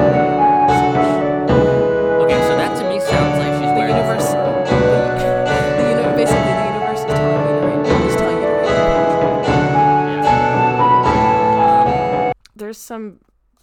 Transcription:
Already playing: D3 F#3 D5
0.12 F#5
0.39 G#5
0.67 F#3 F#4 A4 F#5, frame drum
0.95 E5, frame drum
1.22 D5
1.48 E3 G#3 B4, frame drum
2.29 B3 E4 G#4, frame drum
2.56 frame drum
2.83 C#5
3.05 F#4 A4 D5
3.09 D3 F#3 E5, frame drum
3.15 D5
3.35 D5
3.61 F#5
3.88 C#3 E5, frame drum
4.16 D5, frame drum
4.42 C#5, frame drum
4.65 B2 D4 F#4 B4
4.70 B2 F#3, frame drum
4.95 D5
5.21 C#5
5.46 D3 D4 F#4 B4 D5
5.50 D3 F#3, frame drum
5.78 frame drum
6.02 D5, frame drum
6.26 C#3 A3 C#4 E4 A4 E5
6.30 C#3, frame drum
6.56 E5
6.81 F#5
7.08 D3 A3 E5, frame drum
7.36 D5, frame drum
7.62 C#5, frame drum
7.84 B3 E4 A4
7.89 E3 A3 B4, frame drum
8.15 E5
8.42 D5
8.64 G#3 B3 E4 G#4
8.68 E3 E5, frame drum
8.95 frame drum
9.21 frame drum
9.43 D3 F#3 D4 F#4 A4
9.48 F#5, frame drum
9.74 G#5
10.23 B2 F#3 D4 F#4 A4 A5
10.28 frame drum
10.53 frame drum
10.79 B5, frame drum
11.03 A2 E3 C#4 E4 A4 A5, frame drum
11.59 G#5
11.85 C#3 F#5, frame drum
12.13 frame drum

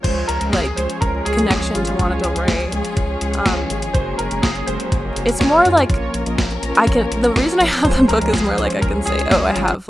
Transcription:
0.03 C#2 F3 G#3 C#4 F4 G#4 C5 C#5, kick, closed hi-hat, crash
0.27 C#2 A#4, closed hi-hat
0.41 C#2 G#3 C#4 F4 D#5, closed hi-hat
0.52 C#2 G#4, kick, snare, closed hi-hat
0.65 closed hi-hat
0.76 C#2 G#3 C#4 F4 C5 C#5, closed hi-hat
0.90 closed hi-hat
1.01 C#2 A#4, kick, closed hi-hat
1.14 G#3 C#4 F4 C#5
1.25 C#2 G#4, closed hi-hat
1.38 closed hi-hat
1.51 C#2 G#3 C#4 F4 C#5, kick, snare, closed hi-hat
1.74 G#1 F4, closed hi-hat
1.87 closed hi-hat
1.99 C#2 G#3 C#4 F4 C#5, kick, closed hi-hat
2.24 C#2, closed hi-hat
2.36 C#2 G#3 C#4 F4 D#5, closed hi-hat
2.48 C#2, kick, snare, closed hi-hat
2.60 closed hi-hat
2.72 C#2 G#3 C#4 F4 C#5, closed hi-hat
2.85 closed hi-hat
2.97 C#2, kick, closed hi-hat
3.09 G#3 C#4 F4 C#5
3.21 C#2, closed hi-hat
3.34 closed hi-hat
3.46 C#2 G#3 C#4 F4 C#5, kick, snare, closed hi-hat
3.70 G#1, closed hi-hat
3.82 closed hi-hat
3.93 F#1 F#3 G#3 A#3 C#4 F#4 A#4 C5, kick, closed hi-hat
4.18 F#1 A#4, closed hi-hat
4.31 F#1 G#3 C#4 F#4 C#5, closed hi-hat
4.42 F#1 G#4, kick, snare, closed hi-hat
4.55 closed hi-hat
4.67 F#1 G#3 C#4 F#4 A#4 C5, closed hi-hat
4.80 closed hi-hat
4.92 F#1, kick, closed hi-hat
5.04 G#3 C#4 F#4 A#4
5.16 F#1, closed hi-hat
5.29 closed hi-hat
5.39 F#1 G#3 C#4 F#4 A#4 C#5, kick, snare, closed hi-hat
5.64 F#2 F4, closed hi-hat
5.77 closed hi-hat
5.89 A#1 F3 A#3 C#4 F4 A#4 C#5, kick, closed hi-hat
6.14 A#1, closed hi-hat
6.26 A#1 A#3 C#4 F4 D#5, closed hi-hat
6.38 A#1, kick, snare, closed hi-hat
6.51 closed hi-hat
6.63 A#1 A#3 C#4 F4 C#5, closed hi-hat
6.75 closed hi-hat
6.87 A#1, kick, closed hi-hat
7.00 A#3 C#4 F4 C#5
7.12 A#1, closed hi-hat
7.24 closed hi-hat
7.36 A#1 A#3 C#4 F4 C#5, kick, snare, closed hi-hat
7.60 A#1, closed hi-hat
7.73 closed hi-hat
7.84 C#2 G#3 C#4 F4 G#4 C5 C#5, kick, closed hi-hat
8.08 C#2 A#4, closed hi-hat
8.21 C#2 G#3 C#4 F4 D#5, closed hi-hat
8.33 C#2 G#4, kick, snare, closed hi-hat
8.46 closed hi-hat
8.57 C#2 G#3 C#4 F4 C5 C#5, closed hi-hat
8.70 closed hi-hat
8.81 C#2 A#4, kick, closed hi-hat
8.95 G#3 C#4 F4 C#5
9.06 C#2 G#4, closed hi-hat
9.19 closed hi-hat
9.31 C#2 G#3 C#4 F4 C#5, kick, snare, closed hi-hat
9.54 G#1 F4, closed hi-hat
9.68 closed hi-hat

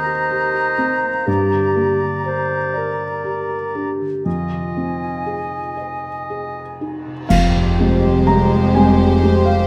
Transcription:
Already playing: D#2 D#3 A#3 C4 G4 A#4 C5 D#5 A#5
0.06 G4
0.30 G4 A#4
0.54 G4
0.78 C4
1.04 A#3
1.27 G2 G4 D5
1.52 D3
1.75 A#3 D4
2.03 G4
2.24 G4 A#4 C5
2.52 G4
2.74 A#4 D5
3.00 G4
3.24 G4 A#4
3.51 G4
3.75 D4 G4
4.01 D3
4.25 F2 F4 D#5 G#5
4.52 C3
4.77 C4 D#4
5.04 F4
5.26 G#4 C5
5.77 C5 D#5
6.30 G#4 C5
6.81 D#4
7.06 C3
7.29 F1 F2 G#3 G4 C5 F5, concert bass drum, crash
7.55 C3
7.79 G#3 C4 G4
8.03 G3
8.27 G#3 C4 G4 C5 A#5
8.75 G3 G#3 C4 C5 G#5
9.23 G#3 C4 G4 C5
9.45 G4 F5

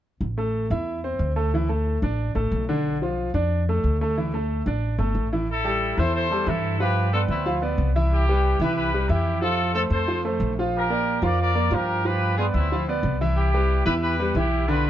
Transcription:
0.21 A1
0.38 A3 A4
0.70 E2 E4 E5
1.04 C4 C5
1.19 D2
1.36 A3 A4
1.54 E3 E4
1.69 A3 A4
2.02 A1 D4 D5
2.35 A1 A3 A4
2.52 B1
2.69 D3 D4
3.02 F3 F4
3.34 F2 D4 D5
3.69 A3 A4
3.84 D2
4.01 A3 A4
4.18 E3 E4
4.34 A3 A4
4.66 A1 D4 D5
4.98 G1 A3 A4
5.15 A1
5.33 E3 E4
5.51 E4 A4
5.64 G3 G4 A4
5.97 E2 E3 E4 A4 C5 E5
6.15 A4 C5
6.31 G3 G4 A4
6.47 G2 E3 E4 A4 E5
6.80 F3 F4 G4 B4 F5
7.13 B3 F4 A4 B4 D5
7.28 D2 C4 E4
7.46 F3 F4 F5
7.62 B3 B4 D5
7.78 C2
7.96 E3 E4 E5
8.13 E4 G4
8.29 G3 G4 B4
8.60 C2 E3 E4 B4 E5
8.64 G4
8.77 G4 B4
8.94 G3 G4 B4
9.08 F2 E3 E4 G4 E5
9.41 F3 F4 A4 F5
9.75 A3 F4 A4 C5
9.90 F2 A4 C5
10.08 F3 F4 F5
10.25 A3 A4 C5
10.40 A#1
10.59 F3 F4 F5
10.76 G4 A#4
10.90 A#3 A#4 D5
11.22 F2 F3 F4 A#4 D5 F5
11.41 A#4 D5
11.55 A#3 A#4 D5
11.71 G2 F3 F4 G4 A#4 F5
12.05 F3 F4 G4 B4 F5
12.37 B3 F4 G#4 B4 D5
12.54 D2 C4 E4
12.72 F3 F4 F5
12.88 B3 B4 D5
13.03 C2
13.21 E3 E4 E5
13.37 E4 G4
13.54 G3 G4 B4
13.86 E2 E3 E4 G4 B4 E5
14.02 G4 B4
14.20 G3 G4 B4
14.35 B1 E3 E4 G4 E5
14.68 D3 D4 F4 B4 D5

